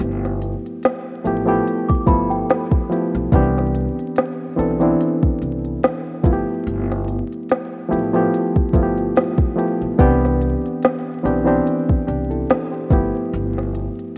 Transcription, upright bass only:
0.00 0.53 G1 loud
1.25 1.59 A1 medium
2.08 2.42 G1 medium
3.15 3.30 B1 loud
3.33 3.86 C2 loud
4.59 4.93 B1 medium
5.42 5.76 C2 medium
6.24 6.43 G1 medium
6.67 7.20 G1 loud
7.92 8.26 A1 medium
8.74 9.09 G1 medium
9.82 9.97 B1 medium
10.00 10.53 C2 loud
11.25 11.59 B1 medium
12.08 12.42 C2 medium
12.91 13.10 G1 medium
13.34 13.87 G1 loud

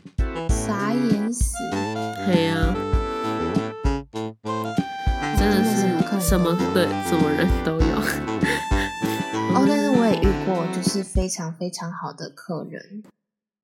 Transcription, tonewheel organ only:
0.19 0.39 C4 medium
0.19 0.39 E4 medium
0.19 0.39 F#4 medium
0.19 0.39 A4 medium
0.49 1.28 B3 medium
0.49 1.28 C#4 medium
0.49 1.28 E4 medium
0.49 1.28 G4 medium
2.62 2.82 B3 medium
2.62 2.83 C#4 medium
2.62 2.83 E4 medium
2.62 2.83 G4 medium
2.92 3.71 B3 medium
2.92 3.71 C#4 medium
2.92 3.71 E4 medium
2.92 3.72 G4 medium
5.06 5.26 B3 medium
5.06 5.26 C#4 medium
5.06 5.26 E4 medium
5.06 5.26 G4 medium
5.37 6.15 B3 medium
5.37 6.15 D4 medium
5.37 6.16 F4 medium
5.37 6.16 A4 medium
7.49 7.70 B3 medium
7.49 7.70 D4 medium
7.49 7.70 F4 medium
7.49 7.70 B4 medium
7.80 8.59 C4 medium
7.80 8.59 E4 medium
7.80 8.59 F#4 medium
7.80 8.59 A4 loud
9.02 9.75 C#4 medium
9.02 9.76 E4 medium
9.02 9.76 G4 medium
9.02 9.76 B4 medium
9.92 10.13 C#4 medium
9.92 10.13 E4 medium
9.92 10.13 G4 medium
9.92 10.13 A4 medium
10.23 11.02 C4 medium
10.23 11.02 E4 medium
10.23 11.02 F#4 medium
10.23 11.03 A4 medium

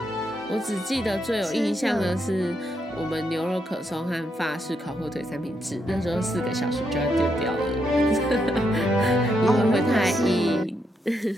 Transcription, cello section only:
0.01 0.39 A2 medium
0.96 1.35 E2 medium
1.93 2.31 G2 medium
2.89 3.27 A2 medium
3.87 4.27 B2 medium
4.38 4.61 E3 medium
4.62 4.88 D3 medium
4.87 5.13 D#3 medium
5.12 5.20 E3 medium
5.37 5.45 D#3 medium
5.63 5.87 B2 soft
5.87 5.95 G3 medium
6.12 6.20 A3 medium
6.37 6.73 B3 loud
6.74 6.79 C4 medium
6.86 7.10 D4 loud
7.10 7.34 E4 loud
7.35 7.58 B3 loud
7.59 7.82 C4 loud
7.83 8.19 D4 loud
8.19 8.24 C4 loud
8.31 8.39 B3 loud
8.55 8.63 A3 loud
8.79 9.02 G3 loud
9.03 9.27 B3 loud
9.27 9.63 A3 loud
9.63 9.75 G3 medium
9.74 10.10 B3 loud
10.11 10.22 E4 loud
10.22 10.46 D4 loud
10.46 10.64 B3 loud

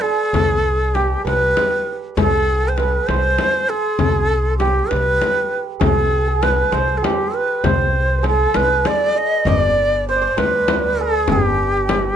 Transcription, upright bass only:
0.33 1.14 C2 medium
1.25 1.52 C2 medium
2.17 2.97 C2 medium
3.09 3.35 C2 medium
3.99 4.79 C2 medium
4.91 5.18 C2 medium
5.81 6.62 C2 medium
6.72 6.99 C2 medium
7.64 8.44 C2 medium
8.55 8.82 C2 medium
9.45 10.26 G1 loud
10.37 11.31 D2 medium
11.29 12.09 G1 medium

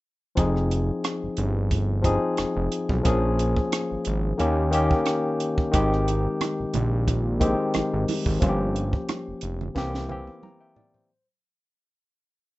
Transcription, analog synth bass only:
0.37 0.91 F1 medium
1.23 1.29 G1 soft
1.38 2.19 G1 medium
2.39 2.46 F1 soft
2.56 2.69 F1 medium
2.90 3.02 B1 medium
3.06 3.59 A#1 loud
3.92 3.97 G#1 soft
4.07 4.33 G#1 medium
4.40 4.94 D#2 loud
5.74 6.28 G#1 loud
6.60 6.66 A#1 soft
6.75 7.56 A#1 medium
7.75 7.82 G#1 soft
7.93 8.06 G#1 medium
8.26 8.39 G#1 medium
8.42 8.96 G1 loud
9.28 9.34 F1 soft
9.43 9.70 F1 medium
9.76 10.30 C2 loud

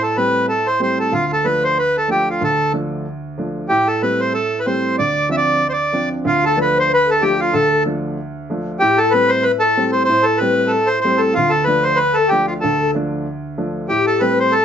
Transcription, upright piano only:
0.00 1.09 A2 medium
0.17 0.48 G3 soft
0.17 0.48 A3 soft
0.17 0.48 C4 soft
0.79 1.11 G3 soft
0.79 1.11 A3 soft
0.79 1.11 C4 soft
1.12 2.37 D2 medium
1.44 1.76 F3 soft
1.44 1.76 A3 soft
1.44 1.76 D4 medium
2.08 2.40 F3 soft
2.08 2.40 A3 soft
2.08 2.40 D4 soft
2.41 3.66 D2 medium
2.73 3.04 F3 soft
2.73 3.05 A3 soft
2.73 3.05 D4 soft
3.38 3.69 F3 soft
3.38 3.69 A3 soft
3.38 3.69 D4 soft
3.70 4.94 A2 medium
4.02 4.33 G3 soft
4.02 4.33 A3 soft
4.02 4.33 C4 soft
4.66 4.97 G3 soft
4.66 4.97 A3 soft
4.66 4.97 C4 medium
4.99 6.23 D2 medium
5.29 5.61 F3 soft
5.29 5.61 C4 soft
5.29 5.61 D4 soft
5.93 6.24 F3 soft
5.93 6.25 C4 soft
5.93 6.25 D4 soft
6.25 7.49 D2 medium
6.56 6.88 F3 soft
6.56 6.88 A3 soft
6.56 6.89 D4 soft
7.22 7.53 F3 soft
7.22 7.53 A3 soft
7.22 7.53 D4 soft
7.54 8.78 D2 medium
7.85 8.17 F3 soft
7.85 8.17 A3 soft
7.85 8.17 D4 soft
8.50 8.81 F3 soft
8.50 8.81 A3 soft
8.50 8.81 D4 soft
8.82 10.05 A2 medium
9.13 9.44 G3 soft
9.13 9.44 A3 soft
9.13 9.45 C4 medium
9.77 10.08 G3 soft
9.77 10.08 A3 soft
9.77 10.08 C4 medium
10.09 11.32 A2 medium
10.41 10.71 G3 soft
10.41 10.71 A3 soft
10.41 10.72 C4 soft
11.04 11.35 G3 soft
11.04 11.35 A3 soft
11.04 11.35 C4 soft
11.37 12.59 D2 medium
11.67 11.98 F3 soft
11.67 11.98 A3 soft
11.67 11.99 D4 medium
12.31 12.62 F3 soft
12.31 12.62 A3 soft
12.31 12.62 D4 soft
12.64 13.86 D2 medium
12.94 13.25 F3 soft
12.94 13.25 A3 soft
12.94 13.26 D4 medium
13.58 13.88 F3 soft
13.58 13.89 A3 soft
13.58 13.89 D4 soft
13.90 14.65 A2 medium
14.21 14.52 G3 medium
14.21 14.52 A3 soft
14.21 14.52 C4 medium

